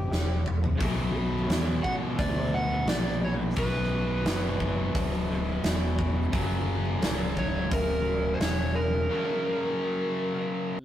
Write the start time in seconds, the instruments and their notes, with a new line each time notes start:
Already playing: electric slide guitar G4
0.11 fingered electric bass E1, snare
0.46 mid tom
0.64 floor tom
0.78 overdriven electric guitar B1 F#2 B2, fingered electric bass B1, kick, open hi-hat
1.49 fingered electric bass E2, snare, open hi-hat
1.83 electric slide guitar F#5, muted fingered electric bass stroke, kick
2.19 fingered electric bass D2, electric slide guitar D5, kick, open hi-hat
2.54 electric slide guitar F#5
2.86 fingered electric bass A#1, electric slide guitar D5, snare, open hi-hat
3.24 electric slide guitar C#5
3.56 overdriven electric guitar B1 F#2 B2, fingered electric bass B1, electric slide guitar B4, kick, open hi-hat
4.25 fingered electric bass F#1, snare, open hi-hat
4.60 kick
4.95 fingered electric bass D1, kick, open hi-hat
5.63 fingered electric bass E1, snare, open hi-hat
5.99 kick
6.32 fingered electric bass F#1, overdriven electric guitar F#2 C#3 F#3, kick, open hi-hat
7.01 fingered electric bass C#1, snare, open hi-hat
7.37 electric slide guitar C#5, kick
7.71 fingered electric bass D1, electric slide guitar A#4, kick, open hi-hat
8.34 electric slide guitar C5
8.40 fingered electric bass E1, electric slide guitar C#5, snare, open hi-hat
8.75 electric slide guitar A#4
9.09 overdriven electric guitar F#2 C#3 F#3